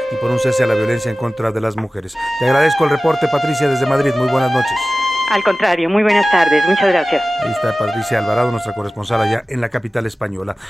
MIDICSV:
0, 0, Header, 1, 2, 480
1, 0, Start_track
1, 0, Tempo, 500000
1, 8987, End_track
2, 0, Start_track
2, 0, Title_t, "Kamancheh"
2, 0, Program_c, 0, 110
2, 0, Note_on_c, 0, 72, 81
2, 1382, Note_off_c, 0, 72, 0
2, 2078, Note_on_c, 0, 82, 70
2, 2373, Note_on_c, 0, 80, 75
2, 2388, Note_off_c, 0, 82, 0
2, 2641, Note_on_c, 0, 79, 66
2, 2655, Note_off_c, 0, 80, 0
2, 2883, Note_on_c, 0, 77, 82
2, 2897, Note_off_c, 0, 79, 0
2, 3706, Note_on_c, 0, 75, 66
2, 3720, Note_off_c, 0, 77, 0
2, 3856, Note_on_c, 0, 74, 74
2, 3871, Note_off_c, 0, 75, 0
2, 3994, Note_on_c, 0, 75, 76
2, 4009, Note_off_c, 0, 74, 0
2, 4113, Note_on_c, 0, 77, 78
2, 4127, Note_off_c, 0, 75, 0
2, 4222, Note_on_c, 0, 79, 73
2, 4236, Note_off_c, 0, 77, 0
2, 4338, Note_on_c, 0, 80, 74
2, 4352, Note_off_c, 0, 79, 0
2, 4462, Note_on_c, 0, 82, 81
2, 4477, Note_off_c, 0, 80, 0
2, 4574, Note_on_c, 0, 84, 85
2, 4589, Note_off_c, 0, 82, 0
2, 5327, Note_off_c, 0, 84, 0
2, 5866, Note_on_c, 0, 82, 90
2, 5985, Note_on_c, 0, 80, 86
2, 5999, Note_off_c, 0, 82, 0
2, 6525, Note_on_c, 0, 79, 80
2, 6539, Note_off_c, 0, 80, 0
2, 6641, Note_on_c, 0, 77, 83
2, 6655, Note_off_c, 0, 79, 0
2, 7124, Note_on_c, 0, 75, 69
2, 7138, Note_off_c, 0, 77, 0
2, 7167, Note_on_c, 0, 77, 67
2, 7181, Note_off_c, 0, 75, 0
2, 7260, Note_on_c, 0, 75, 76
2, 7274, Note_off_c, 0, 77, 0
2, 7561, Note_on_c, 0, 77, 61
2, 7576, Note_off_c, 0, 75, 0
2, 7613, Note_on_c, 0, 79, 56
2, 7628, Note_off_c, 0, 77, 0
2, 7695, Note_on_c, 0, 77, 71
2, 7710, Note_off_c, 0, 79, 0
2, 8305, Note_off_c, 0, 77, 0
2, 8747, Note_on_c, 0, 79, 79
2, 8987, Note_off_c, 0, 79, 0
2, 8987, End_track
0, 0, End_of_file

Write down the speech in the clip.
y por un cese a la violencia en contra de las mujeres. Te agradezco el reporte, Patricia, desde Madrid. Muy buenas noches. Al contrario, muy buenas tardes, muchas gracias. Ahí está Patricia Alvarado, nuestra corresponsal allá en la capital española.